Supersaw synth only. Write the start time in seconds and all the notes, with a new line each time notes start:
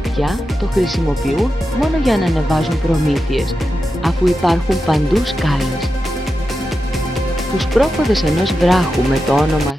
Already playing: G5
0.50 F5
0.61 A#4
0.72 A#4
0.83 F5
0.94 A#4
1.05 A#4
1.16 A#4
1.28 F5
1.39 A#4
1.50 A#4
1.61 C#5
1.72 A#4
1.83 A#4
2.05 A#4
2.16 A#4
2.28 F5
2.39 A#4
2.50 A#4
2.61 F5
2.72 A#4
2.83 A#4
2.94 G#5
3.05 A#4
3.16 A#4
3.27 A#5
4.05 G5
4.16 C5
4.28 C5
4.39 G5
4.50 C5
4.61 C5
4.72 C5
4.83 G5
4.94 G5
5.05 C5
5.16 C5
5.28 G5
5.39 C5
5.50 C5
5.61 C5
5.72 G5
5.83 G5
5.94 C5
6.05 C5
6.17 G5
6.28 C5
6.39 C5
6.50 C5
6.61 G5
6.72 G5
6.83 C5
6.94 C5
7.05 G5
7.16 C5
7.28 C5
7.39 C5
7.50 G5
7.61 G5
7.72 C5
7.83 C5
7.94 G5
8.05 G5
8.16 C5
8.28 C5
8.39 G5
8.50 G5
8.61 C5
8.72 C5
8.83 G5
8.94 G5
9.05 C5
9.16 C5
9.27 G5
9.39 G5
9.50 C5
9.61 G5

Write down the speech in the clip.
πια το χρησιμοποιούν μόνο για να ανεβάζουν προμήθειες, αφού υπάρχουν παντού σκάλες. Στους πρόποδες ενός βράχου με το όνομα